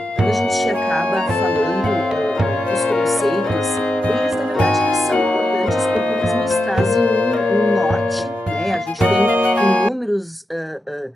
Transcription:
Already playing: A#4 F5
0.16 F#2 A#3 C#4 F#4 A#4 F#5, frame drum
0.20 A#4
0.46 A#3
0.74 C#5 G#5
1.17 A#5
1.26 F2 C4 F4 A4 C5 A5, frame drum
1.56 F4, frame drum
1.84 A2 F5 F#5, frame drum
2.11 D#5, frame drum
2.35 A#2 C#4 F4 A#4 D#5
2.39 F4 C#5, frame drum
2.66 C5
2.92 F4 A#4
3.18 C#5 D#5
3.44 G#2 C4 G#4 C5 D#5
3.49 G#2 C4 G#4, frame drum
3.77 frame drum
4.02 C4 G#4 D#5, frame drum
4.31 C4, frame drum
4.54 D#3 D#4 F#4 A#4
4.58 D#3 F#4 G#5, frame drum
4.87 F4
5.09 F#3 D#4 F#4 A#4 F#5
5.14 F#3 A#3 D#4
5.41 A#3
5.63 F3 C4 F4 A#4
5.68 F3 C4 D#4 D#5, frame drum
5.95 A#3, frame drum
6.18 F3 C4 F4 A4
6.22 F3 A3 F4, frame drum
6.49 C5, frame drum
6.75 A#2 A#3 F4 A#4 C5, frame drum
6.79 A#2
7.30 A#3 F4 A#4 D#5
7.37 C#5
7.90 frame drum
8.18 frame drum
8.46 F5, frame drum
8.74 frame drum
8.86 G#5
8.98 F#3 A#3 F#4 A#4 D#5 F#5, frame drum
9.28 F5
9.43 F#5
9.56 C#5 G#5

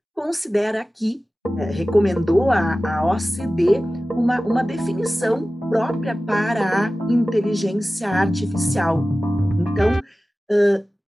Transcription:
1.45 F2 G3 A3 C4 E4, cross-stick
1.88 F2 G3 A3 C4 E4, cross-stick
2.16 cross-stick
2.28 F2 G3 A3 C4 E4, cross-stick
2.56 F2 G3 A3 C4 E4
2.84 cross-stick
2.99 F2 G3 A3 C4 E4
3.40 E3 G#3 B3 E4
3.67 E3 G#3 B3 E4, cross-stick, shaker
3.82 shaker
3.95 shaker
4.10 E3 G#3 B3 E4, cross-stick, shaker
4.23 shaker
4.38 cross-stick, shaker
4.50 E3 G#3 B3 E4, cross-stick
4.66 shaker
4.78 E3 G#3 B3 E4, shaker
4.93 shaker
5.06 cross-stick
5.21 E3 G#3 B3 E4, shaker
5.34 shaker
5.49 shaker
5.62 E3 G#3 B3 E4
5.78 shaker
5.89 E3 A3 C4 E4, cross-stick, shaker
6.04 shaker
6.17 shaker
6.32 E3 A3 C4 E4, cross-stick, shaker
6.45 shaker
6.60 cross-stick, shaker
6.72 E3 A3 C4 E4, cross-stick
6.88 shaker
7.00 E3 A3 C4 E4, shaker
7.15 shaker
7.28 cross-stick
7.44 E3 A3 C4 E4, shaker
7.56 shaker
7.71 shaker
8.00 shaker
8.12 G2 F3 A3 C4 D4, high tom, shaker
8.27 high tom, shaker
8.39 shaker
8.55 G2 F3 A3 C4 D4, high tom, shaker
8.67 mid tom, shaker
8.83 shaker
8.95 G2 F3 A3 C4 D4, mid tom, shaker
9.10 mid tom, shaker
9.23 G2 F3 A3 C4 D4, shaker
9.38 mid tom, shaker
9.51 mid tom, shaker
9.66 G2 F3 A3 C4 D4, shaker
9.79 G4, floor tom, shaker
9.93 floor tom, shaker

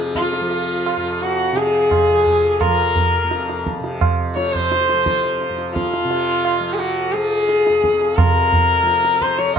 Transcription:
Already playing: F2 C3 F3
0.15 F4, tabla ke
0.33 tabla te
0.41 F3
0.51 tabla tin
0.86 tabla na
0.97 F2
1.22 F#4, tabla te
1.53 C3 G#4
1.57 tabla te
1.91 tabla na, tabla ge
2.10 F3
2.26 tabla ge
2.60 A#4, tabla na, tabla ge
2.67 F3
2.96 tabla ge
3.24 F2
3.31 tabla te
3.49 tabla te
3.67 tabla ke
3.80 C3, tabla te
4.01 tabla na, tabla ge
4.35 F3 C#5, tabla te
4.54 C5, tabla ge
4.72 tabla te
4.89 F3, tabla te
5.06 tabla ke
5.23 tabla te
5.41 tabla te
5.50 F2
5.58 tabla te
5.73 F4, tabla ke
5.94 tabla te
6.05 C3
6.11 tabla tin
6.45 tabla na
6.60 F3
6.73 G#4
6.78 F#4, tabla te
7.13 F3 G#4, tabla te
7.49 tabla te
7.67 F2, tabla te
7.84 tabla ke
8.01 tabla te
8.16 A#4, tabla na, tabla ge
8.25 C3
8.53 tabla ge
8.83 F3
8.87 tabla te
9.04 tabla te
9.22 C5, tabla ke
9.38 F3 C#5, tabla te

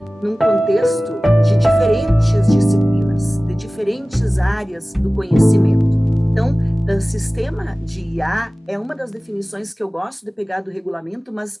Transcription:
Already playing: G3 B3 D4 B4 D5
0.41 E5
0.82 B4
1.24 A1 D5
1.65 G1 E5
2.08 A1
2.47 G3 B3 D4
4.13 B1
4.95 C2
5.31 E3 A3
5.36 A1 C4 E4
5.41 A4

